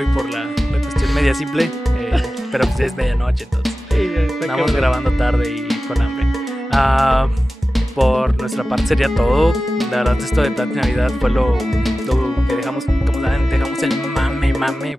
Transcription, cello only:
0.00 0.34 C#4 loud
0.32 0.85 D4 loud
0.83 1.62 C#4 loud
1.60 2.39 B3 loud
2.37 2.64 A3 medium
2.63 3.14 F#3 medium
3.91 4.44 D4 loud
4.42 4.95 E4 loud
4.93 5.72 D4 loud
5.70 6.49 C#4 loud
6.47 6.74 B3 medium
6.73 7.24 A3 medium
8.52 9.05 C#4 loud
9.03 9.28 G#4 loud
9.29 9.82 G#4 loud
9.80 10.05 F#4 loud
10.06 10.59 E4 loud
10.57 11.10 D4 loud
11.08 11.53 C#4 loud
11.53 11.61 F#4 medium
11.60 11.98 E4 loud
12.11 12.64 C#4 loud
12.62 12.87 D4 loud
12.88 14.92 E4 loud

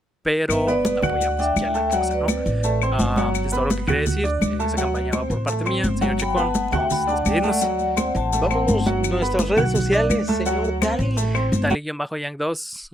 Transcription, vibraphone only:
0.51 0.67 B4 medium
0.51 0.67 E5 medium
0.68 1.02 B4 medium
0.68 1.01 D5 medium
1.03 1.37 D5 medium
1.03 1.39 F#5 loud
1.39 1.73 E5 medium
1.39 1.72 G5 medium
1.74 1.92 E5 medium
1.74 1.93 G5 medium
1.93 2.02 D5 medium
1.93 2.00 F#5 medium
2.11 2.79 B4 medium
2.11 2.78 D5 medium
6.21 6.29 G5 medium
6.21 6.30 B5 loud
6.39 6.71 F#5 medium
6.39 6.75 A5 medium
6.74 6.90 E5 medium
6.74 6.90 G5 medium
6.91 6.99 G5 medium
6.91 7.00 B5 loud
7.10 7.26 F#5 medium
7.10 7.26 A5 medium
7.27 7.35 D5 medium
7.27 7.35 G5 medium
7.46 8.12 D5 medium
7.46 8.12 F#5 medium
8.16 8.83 F#5 medium
8.16 8.83 A5 medium

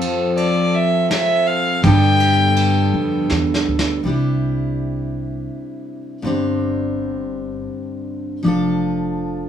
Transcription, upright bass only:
0.00 1.07 F2 medium
1.84 2.90 G2 medium
2.94 3.27 F2 medium
3.31 3.64 E2 medium
3.68 4.01 D2 medium
4.03 5.47 C2 medium
6.24 7.67 G1 medium
8.45 9.48 F1 medium

